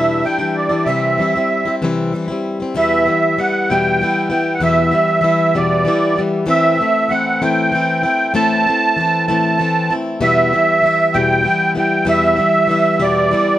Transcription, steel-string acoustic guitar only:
Already playing: E2 B2 E3 G3 D4 E4
0.24 E3 G3 D4 E4
0.39 E3 G3 D4 E4
0.69 E3 G3 D4 E4
0.86 C3 E3 G3 C4 E4
1.18 E3 G3 C4 E4
1.35 G3 C4 E4
1.65 G3 C4 E4
1.82 C3 E3 G3 C4 E4
2.13 E3 G3 C4 E4
2.28 G3 C4 E4
2.60 G3 C4 E4
2.75 E2 B2 E3 G3 B3 E4
3.05 E3 G3 B3 E4
3.38 E3 G3 B3 E4
3.70 E2 B2 E3 G3 B3 E4
4.00 E3 G3 B3 E4
4.30 E3 G3 B3 E4
4.60 E2 B2 E3 G3 B3 E4
4.91 E3 G3 B3 E4
5.21 E3 G3 B3 E4
5.55 E2 B2 E3 G3 B3 E4
5.85 E3 G3 B3 E4
6.16 E3 G3 B3 E4
6.46 A2 E3 A3 C4 E4
6.78 A3 C4 E4
7.09 E3 A3 C4 E4
7.42 A2 E3 A3 C4 E4
7.72 E3 A3 C4 E4
8.03 A3 C4 E4
8.34 A2 E3 A3 C4 E4
8.66 A3 C4 E4
8.97 E3 A3 C4 E4
9.28 A2 E3 A3 C4 E4
9.59 E3 A3 C4 E4
9.90 A3 C4 E4
10.21 E2 B2 E3 G3 B3 E4
10.53 E3 G3 B3 E4
10.82 E3 G3 B3 E4
11.14 E2 B2 E3 G3 B3 E4
11.42 E3 G3 B3 E4
11.75 E3 G3 B3 E4
12.05 E2 B2 E3 G3 B3 E4
12.36 G3 B3 E4
12.40 E3
12.67 E3 G3 B3 E4
12.99 E2 B2 E3 G3 B3 E4
13.31 E3 G3 B3 E4

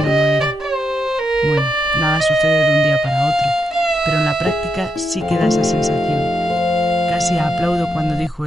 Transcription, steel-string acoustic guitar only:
0.06 F2 G4
4.46 F#2 G#4
4.95 E4
5.21 F2
5.31 F3
5.41 A3
5.51 D#4
5.61 G4
6.50 C5
6.56 F5

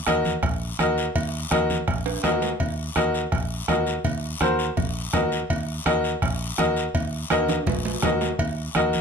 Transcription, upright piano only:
0.06 F#4 A#4 D#5
0.79 F#4 A#4 D#5
1.51 F#4 A#4 D#5
2.23 F#4 A#4 D#5
2.96 F#4 A#4 D#5
3.68 F#4 A#4 D#5
4.41 F#4 A#4 C5
5.13 F#4 A#4 D#5
5.86 F#4 A#4 D#5
6.58 F#4 A#4 D#5
7.30 F#4 A#4 D#5
8.03 F#4 A#4 D#5
8.75 F#4 A#4 D#5

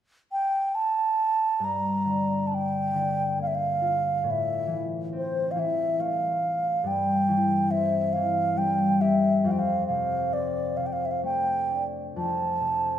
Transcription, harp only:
1.60 G2
2.05 D3
2.51 D4
2.94 D3
3.39 A#3
3.81 F4
4.23 A2
4.67 E3
5.13 C4
5.56 E3
5.99 A3
6.84 G2
7.28 E3
7.70 C4
8.16 E3
8.56 G3
9.01 G4
9.44 F2
9.89 C3
10.33 C4
10.77 C3
11.23 A3
11.70 D4
12.16 F2
12.60 C3

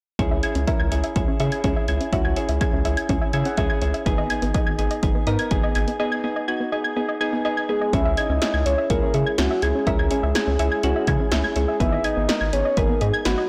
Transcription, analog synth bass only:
0.19 C#2
0.31 C#2
0.55 C#2
0.80 C#2
0.92 C#2
1.16 C#2
1.40 C#3
1.64 C#2
1.88 C#2
2.13 C#2
2.25 C#2
2.49 C#2
2.73 C#2
2.85 C#2
3.09 C#2
3.34 C#3
3.58 C#2
3.82 C#2
4.06 G#1
4.18 G#1
4.42 G#1
4.67 G#1
4.79 G#1
5.03 G#1
5.27 G#2
5.51 G#1
5.75 G#1
7.93 C#2
8.05 C#2
8.29 C#2
8.54 C#2
8.66 C#2
8.90 C#2
9.14 C#3
9.38 C#2
9.63 C#2
9.87 C#2
9.99 C#2
10.23 C#2
10.47 C#2
10.60 C#2
10.84 C#2
11.08 C#3
11.32 C#2
11.56 C#2
11.80 G#1
11.93 G#1
12.17 G#1
12.41 G#1
12.53 G#1
12.77 G#1
13.02 G#2
13.26 G#1

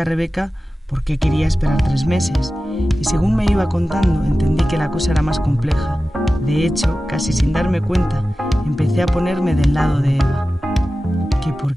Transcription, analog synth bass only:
1.23 F2
1.67 F2
1.79 F2
2.07 F2
2.35 C3
2.79 C2
3.07 F1
3.19 A#2
3.48 F2
3.91 F2
4.03 F2
4.31 F2
4.59 C3
5.03 C2
5.31 F1
5.44 A#2
5.71 D#2
6.15 D#2
6.28 D#2
6.56 D#2
6.84 C3
7.27 A#1
7.55 D#1
7.68 G#2
7.95 G#2
8.40 G#2
8.52 G#2
8.80 G#2
9.08 F3
9.51 D#2
9.79 G#1
9.92 C3
10.21 F2
10.64 F2
10.76 F2
11.04 F2
11.32 C3

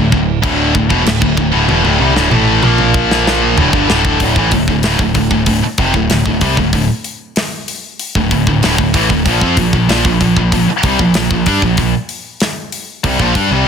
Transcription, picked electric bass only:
Already playing: D1
0.12 D1
0.43 D1
0.75 D1
0.91 E1
1.06 D1
1.22 D1
1.38 D1
1.55 D1
1.70 E1
1.86 D1
2.02 C2
2.17 D1
2.33 A1
2.64 A#1
3.58 D1
3.73 G1
3.90 D1
4.20 D1
4.36 A1
4.52 D1
4.68 D1
4.85 D1
4.99 D1
5.15 D1
5.31 D1
5.47 D1
5.64 muted picked electric bass stroke
5.78 F1
5.94 D1
6.11 D1
6.26 D1
6.42 C2
6.57 D1
6.73 D1
8.15 D1
8.31 D1
8.47 D1
8.63 D1
8.78 D1
8.94 A1
9.10 D1
9.26 A#1
9.42 F2
9.57 A#1
9.73 A#1
9.88 A#1
10.05 A#1
10.21 A#1
10.36 A#1
10.52 A#1
10.67 muted picked electric bass stroke
10.83 C2
10.99 A#1
11.15 A#1
11.31 A#1
11.46 G2
11.62 A#1
11.78 A#1
13.04 C2
13.19 A#1
13.35 G2
13.51 C2

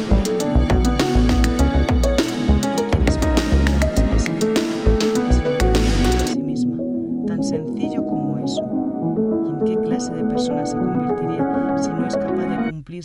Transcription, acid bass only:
0.10 A1
0.55 B1
0.70 A1
1.14 A1
1.59 C#2
1.74 C#2
2.48 C#2
2.93 D#2
3.07 C#2
3.52 C#2
3.97 A1
4.11 A1
4.86 A1
5.30 B1
5.60 A1
5.90 F#1
6.04 B1

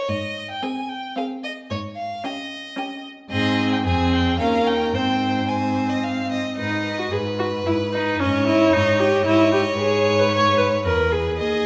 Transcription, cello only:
0.09 G#2
1.71 G#2
3.31 G#2
3.86 F2
4.39 D#2
4.93 G#2
6.58 G#2
7.12 G#2
7.66 G#2
8.21 G#2
8.74 G#2
9.26 G#2
9.79 G#2
10.86 E2
11.41 D#2

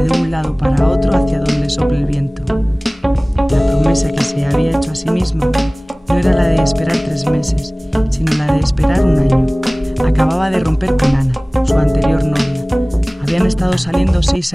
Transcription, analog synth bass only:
0.32 F1
0.46 F1
0.79 F#1
1.81 E1
2.03 E1
2.37 G#1
2.49 G#1
3.05 F#1
3.16 E1
3.51 F#1
4.41 A1
4.54 A1
5.21 G#1
5.43 G#1
6.24 F#1
7.28 A1
7.48 A1
7.82 F#1
7.94 F#1
8.51 A1
8.62 F#1
8.97 F1
9.87 G#1
9.99 G#1
10.67 G1
10.89 G1
11.70 F#1
12.72 A1
12.93 A1
13.27 F#1
13.42 F#1
13.96 A1
14.10 G#1

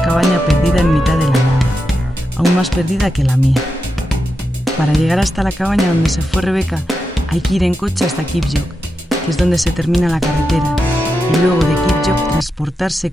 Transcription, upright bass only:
Already playing: B1
0.50 B1
0.93 A1
1.06 F#1
1.21 A1
1.48 F#1
1.61 G1
1.76 A1
1.89 B1
2.17 B1
2.72 A1
3.15 B1
3.43 D2
3.84 A1
4.11 B1
4.39 B1
4.95 B1
5.37 A1
5.65 F#1
5.93 A1
6.05 C#2
6.21 D2
6.33 E2
6.61 E2
7.17 D2
7.60 E2
7.87 F#2
8.28 D2
8.56 E2
8.83 E2
9.39 E2
9.82 D2
10.09 B1
10.37 D2
10.50 G1
10.65 A1
10.78 B1
11.06 B1
11.61 A1
12.04 B1
12.32 D2

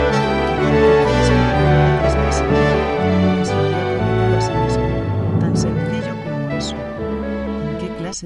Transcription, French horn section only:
0.11 A4
0.23 G4
0.59 F#4
0.71 A4
1.06 B4
1.29 A4
1.54 G4
1.66 F#4
2.00 E4
2.13 G4
2.49 A4
2.73 G4
2.98 F#4
3.11 E4
3.23 F#4
3.47 G4
3.73 F#4
3.99 F#4
4.50 E4
5.52 F#3 D4
6.49 G3 E4
6.98 A3 E4

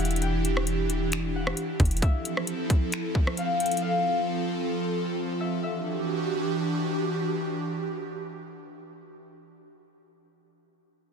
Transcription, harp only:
Already playing: D5 E5
0.00 F#5
0.22 G5
1.36 F#5
2.03 E5
3.38 F5
3.60 G5
3.82 F5
5.40 E5
5.63 E5

